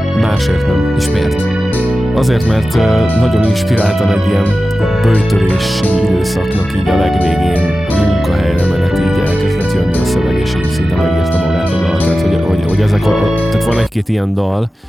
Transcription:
Already playing: F#1 F#3 A#3 C#4 E4 F#4 C#5
0.04 C#5
0.36 C#2 B4, tambourine
0.67 D2 D3 F#3 B3 C#4 D4 F#4 B4
0.74 D4
1.04 A4, tambourine
1.37 F#2 B4, tambourine
1.72 B1 B2 F#3 A3 B3 D4 D#4 F#4 A4 B4, tambourine
1.79 D#4
2.41 D#2, tambourine
2.73 E2 E3 B3 E4 G4 B4
2.79 E5
3.09 tambourine
3.43 F#2 D5, tambourine
3.77 E4 G4 B4, tambourine
3.81 E5
4.15 C#5
4.46 G#1, tambourine
4.50 B4
4.80 A1 A2 E3 A3 C#4 E4 A4 C#5
5.14 A4, tambourine
5.49 B1 C#5, tambourine
5.83 E4 A4 E5, tambourine
6.52 C#2, tambourine
6.85 D2 D3 F#3 A3 D4 F4 A4 D5 F#5
6.91 F#4
7.21 tambourine
7.54 E2 D5, tambourine
7.87 D2 D3 F#3 C4 E4 F4 A4 D5 B5, tambourine
7.92 F#4 E5
8.26 C5
8.58 F#1 B4, tambourine
8.91 G1 G2 G3 B3 D4 G4 B4
9.26 A4, tambourine
9.60 A1 B4, tambourine
9.93 B1 B2 F#3 A3 B3 D#4 F#4 G4 A4 B4, tambourine
10.01 A4
10.63 D#2, tambourine
10.96 E2 E3 B3 E4 G4 B4 E5
11.32 tambourine
11.65 F#2, tambourine
11.69 C#5
11.99 E2 E3 G#3 B3 E4 F#4 G#4 D5, tambourine
12.03 D5
12.69 G#1, tambourine
13.02 A1 A2 A3 C#4 E4 A4 C5 C#5
13.12 C#5
13.37 tambourine
13.72 B1, tambourine

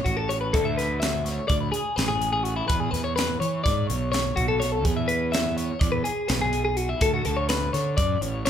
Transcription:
0.05 A1 F#4, kick, closed hi-hat
0.17 A4
0.29 C#5, closed hi-hat
0.41 B4
0.53 D2 A4, kick, closed hi-hat
0.65 E5
0.77 B4, snare, closed hi-hat
1.00 E5, snare, closed hi-hat
1.25 C#5, snare, closed hi-hat
1.48 D2 D5, kick, closed hi-hat
1.61 B4
1.72 G#4, closed hi-hat
1.96 A1 B4, snare, closed hi-hat
2.08 G#4
2.22 closed hi-hat
2.33 G#4
2.44 F#4, closed hi-hat
2.56 E4
2.68 E2 B4, kick, closed hi-hat
2.80 G#4
2.91 E2 B4, closed hi-hat
2.95 snare
3.04 C#5
3.16 B4, snare, closed hi-hat
3.40 E3 C#5, closed hi-hat
3.64 G#2 D5, kick, snare, closed hi-hat
3.87 B1 C#5, closed hi-hat
4.12 C#5, snare, closed hi-hat
4.36 B1 F#4, kick, closed hi-hat
4.48 A4
4.60 C#5, snare, closed hi-hat
4.72 A4
4.84 E2 G#4, kick, closed hi-hat
4.97 E5
5.08 B4, closed hi-hat
5.32 E5, snare, closed hi-hat
5.57 C#5, closed hi-hat
5.79 E2 D5, kick, closed hi-hat
5.92 B4
6.04 G#4, closed hi-hat
6.28 B1 B4, snare, closed hi-hat
6.41 G#4
6.53 closed hi-hat
6.65 G#4
6.77 F#4, closed hi-hat
6.89 E4
7.01 D2 A4, kick, closed hi-hat
7.14 F#4
7.25 D2 A4, closed hi-hat
7.37 C#5
7.49 B4, snare, closed hi-hat
7.73 D3 C#5, snare, closed hi-hat
7.97 F#2 D5, kick, closed hi-hat
8.21 A1 C#5, closed hi-hat
8.45 C#5, closed hi-hat

